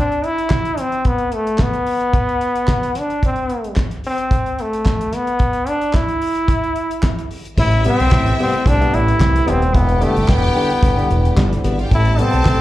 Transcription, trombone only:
0.00 0.27 D4 loud
0.25 0.81 E4 loud
0.79 1.09 C4 medium
1.07 1.36 B3 medium
1.35 1.63 A3 medium
1.62 3.00 B3 medium
2.99 3.24 D4 medium
3.25 3.75 C4 medium
4.07 4.63 C4 medium
4.61 5.17 A3 medium
5.15 5.70 B3 loud
5.68 5.97 D4 medium
5.95 7.31 E4 medium
7.60 7.84 E4 loud
7.87 8.36 C4 loud
8.41 8.69 C4 loud
8.68 8.96 D4 loud
8.95 9.51 E4 loud
9.49 9.77 C4 loud
9.75 10.05 B3 medium
10.03 10.32 A3 medium
10.31 11.65 B3 medium
11.92 12.22 E4 loud
12.21 12.61 C4 loud

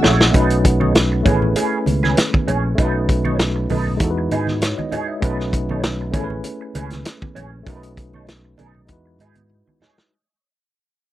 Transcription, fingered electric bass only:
0.04 0.31 A#1 medium
0.35 1.22 B1 loud
1.26 1.53 A1 medium
1.87 2.14 C#2 medium
2.48 2.75 A#1 medium
2.78 3.66 B1 loud
3.71 3.97 B1 medium
4.00 4.27 E2 medium
4.32 4.73 G#2 loud
5.23 6.14 B1 loud
6.14 6.41 A1 loud
6.75 7.02 C#2 loud
7.36 7.63 A#1 medium
7.67 8.54 B1 loud
8.59 8.86 B1 medium
8.89 9.20 E2 medium
9.20 9.62 G#2 medium

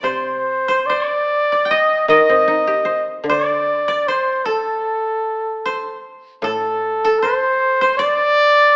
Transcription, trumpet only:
0.04 0.88 C5 medium
0.86 1.72 D5 medium
1.70 2.08 D#5 medium
2.08 3.23 D#5 medium
3.28 4.09 D5 medium
4.08 4.47 C5 medium
4.46 6.02 A4 medium
6.43 7.21 A4 medium
7.20 7.97 C5 medium
7.97 8.76 D5 loud

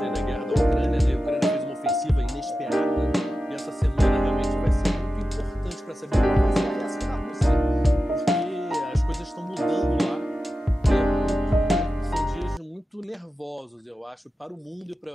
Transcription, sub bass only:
0.14 0.35 F1 loud
0.57 1.14 C2 loud
2.96 3.11 C2 medium
3.99 5.49 F1 loud
5.54 5.69 G1 medium
6.15 6.51 G1 medium
7.01 7.21 F1 loud
7.42 7.99 C2 loud
9.82 9.97 C2 medium
10.85 12.34 F1 loud
12.40 12.55 G1 medium

